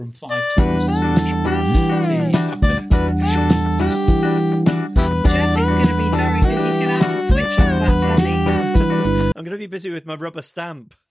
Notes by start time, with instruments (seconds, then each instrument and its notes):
0.31 harmonica D5
0.57 fingered electric bass E2, clean electric guitar E3 G3 D4 F#4, tine electric piano G3 D4 F#5, harmonica B4, kick, closed hi-hat
0.74 snare
0.87 harmonica A4, muted clean electric guitar stroke, closed hi-hat
1.02 clean electric guitar G3 D4 F#4
1.16 muted clean electric guitar stroke, snare, closed hi-hat, tambourine
1.31 muted clean electric guitar stroke
1.45 clean electric guitar E3 G3 D4 F#4, harmonica G4, closed hi-hat
1.61 muted clean electric guitar stroke
1.74 fingered electric bass E3, kick, closed hi-hat
1.90 clean electric guitar G3 D4 F#4
2.04 harmonica F#4, muted clean electric guitar stroke, closed hi-hat
2.20 muted clean electric guitar stroke
2.33 clean electric guitar E3 G3 D4 F#4, snare, closed hi-hat, tambourine
2.62 fingered electric bass D2, harmonica D5, muted clean electric guitar stroke, kick, closed hi-hat
2.78 muted clean electric guitar stroke
2.91 fingered electric bass E2, clean electric guitar E3 G3 D4 F#4, tine electric piano G3 D4 F#5, harmonica B4, kick, closed hi-hat
3.07 snare
3.21 harmonica A4, muted clean electric guitar stroke, closed hi-hat
3.35 clean electric guitar G3 D4 F#4
3.50 muted clean electric guitar stroke, snare, closed hi-hat, tambourine
3.65 muted clean electric guitar stroke
3.79 clean electric guitar E3 G3 D4 F#4, harmonica G4, closed hi-hat
3.95 muted clean electric guitar stroke
4.08 fingered electric bass E3, kick, closed hi-hat
4.23 clean electric guitar G3 D4 F#4
4.37 muted clean electric guitar stroke, closed hi-hat
4.52 muted clean electric guitar stroke
4.66 clean electric guitar E3 G3 D4 F#4, snare, closed hi-hat, tambourine
4.96 fingered electric bass E2, harmonica E4 G4 B4, muted clean electric guitar stroke, kick, closed hi-hat
5.11 muted clean electric guitar stroke
5.24 fingered electric bass E2, clean electric guitar E3 G3 D4 F#4, tine electric piano G3 D4 F#5, harmonica D5, kick, closed hi-hat
5.54 harmonica B4, muted clean electric guitar stroke, closed hi-hat
5.68 clean electric guitar G3 D4 F#4
5.83 muted clean electric guitar stroke, snare, closed hi-hat, tambourine
5.98 muted clean electric guitar stroke
6.12 clean electric guitar E3 G3 D4 F#4, harmonica A4, closed hi-hat
6.28 muted clean electric guitar stroke
6.42 fingered electric bass E3, harmonica G4, kick, closed hi-hat
6.57 clean electric guitar G3 D4 F#4
6.71 muted clean electric guitar stroke, closed hi-hat
6.86 muted clean electric guitar stroke
7.00 clean electric guitar E3 G3 D4 F#4, harmonica F#4, snare, closed hi-hat, tambourine
7.29 fingered electric bass D2, harmonica D5, muted clean electric guitar stroke, kick, closed hi-hat
7.44 muted clean electric guitar stroke
7.58 fingered electric bass E2, clean electric guitar E3 G3 D4 F#4, tine electric piano G3 D4 F#5, kick, closed hi-hat
7.73 harmonica C5, snare
7.88 harmonica B4, muted clean electric guitar stroke, kick, closed hi-hat
8.02 clean electric guitar G3 D4 F#4
8.17 harmonica G4, muted clean electric guitar stroke, snare, closed hi-hat, tambourine
8.33 muted clean electric guitar stroke
8.46 clean electric guitar E3 G3 D4 F#4, closed hi-hat
8.57 harmonica F#4
8.62 muted clean electric guitar stroke
8.75 fingered electric bass E3, harmonica B4, kick, closed hi-hat
8.90 clean electric guitar G3 D4 F#4
9.05 fingered electric bass G1, tine electric piano G3 D4 E4, muted clean electric guitar stroke, closed hi-hat
9.20 muted clean electric guitar stroke